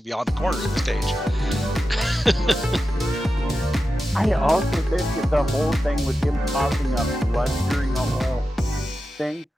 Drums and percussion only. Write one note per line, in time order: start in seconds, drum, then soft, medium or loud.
0.27 kick loud
0.27 ride medium
0.27 tambourine medium
0.40 high conga medium
0.52 open hi-hat loud
0.52 ride medium
0.52 tambourine loud
0.65 cross-stick medium
0.65 tambourine soft
0.77 kick loud
0.77 snare loud
0.77 ride medium
0.77 tambourine medium
0.89 cross-stick medium
0.89 tambourine soft
1.02 open hi-hat loud
1.02 ride medium
1.02 tambourine loud
1.15 tambourine soft
1.27 kick loud
1.27 ride medium
1.27 tambourine medium
1.39 tambourine soft
1.39 low conga medium
1.52 open hi-hat loud
1.52 ride medium
1.52 tambourine loud
1.52 low conga loud
1.64 tambourine soft
1.64 high conga medium
1.76 kick loud
1.76 snare loud
1.76 ride medium
2.01 open hi-hat medium
2.01 ride medium
2.01 tambourine medium
2.14 tambourine soft
2.26 kick loud
2.26 ride medium
2.26 tambourine medium
2.38 high conga medium
2.51 open hi-hat loud
2.51 ride medium
2.51 tambourine medium
2.63 cross-stick medium
2.63 tambourine soft
2.75 kick loud
2.75 snare loud
2.75 ride medium
2.75 tambourine soft
2.88 cross-stick medium
2.88 tambourine soft
3.00 open hi-hat medium
3.00 ride medium
3.00 tambourine medium
3.13 tambourine soft
3.24 kick loud
3.24 ride medium
3.24 tambourine medium
3.37 tambourine soft
3.37 low conga medium
3.49 open hi-hat loud
3.49 ride medium
3.49 tambourine medium
3.49 low conga loud
3.63 tambourine soft
3.74 kick loud
3.74 snare loud
3.74 ride medium
3.74 tambourine medium
3.99 open hi-hat loud
3.99 ride medium
3.99 tambourine loud
4.12 tambourine soft
4.24 kick loud
4.24 ride medium
4.24 tambourine medium
4.37 high conga loud
4.49 open hi-hat loud
4.49 ride medium
4.49 tambourine loud
4.62 cross-stick medium
4.62 tambourine soft
4.73 kick loud
4.73 snare loud
4.73 ride medium
4.73 tambourine soft
4.86 cross-stick medium
4.86 tambourine soft
4.98 open hi-hat loud
4.98 ride medium
4.98 tambourine loud
5.12 tambourine soft
5.23 kick loud
5.23 ride medium
5.23 tambourine medium
5.36 tambourine soft
5.36 low conga medium
5.48 open hi-hat loud
5.48 ride medium
5.48 tambourine medium
5.48 low conga loud
5.61 tambourine soft
5.61 high conga medium
5.73 kick loud
5.73 snare loud
5.73 ride medium
5.73 tambourine medium
5.98 open hi-hat loud
5.98 ride medium
5.98 tambourine loud
6.10 tambourine soft
6.23 kick loud
6.23 ride medium
6.23 tambourine soft
6.35 high conga medium
6.47 open hi-hat loud
6.47 ride medium
6.47 tambourine medium
6.60 cross-stick medium
6.60 tambourine soft
6.72 kick loud
6.72 snare loud
6.72 ride medium
6.72 tambourine soft
6.85 cross-stick medium
6.85 tambourine soft
6.97 open hi-hat medium
6.97 ride medium
6.97 tambourine loud
7.09 tambourine soft
7.21 kick loud
7.21 ride medium
7.21 tambourine soft
7.34 cross-stick medium
7.34 tambourine soft
7.34 low conga medium
7.46 open hi-hat loud
7.46 ride medium
7.46 tambourine medium
7.46 low conga medium
7.59 tambourine soft
7.71 kick loud
7.71 snare loud
7.71 ride medium
7.71 tambourine soft
7.84 tambourine soft
7.95 open hi-hat loud
7.95 ride medium
7.95 tambourine medium
8.08 tambourine soft
8.08 low conga medium
8.21 kick loud
8.21 snare medium
8.58 kick loud
8.58 crash medium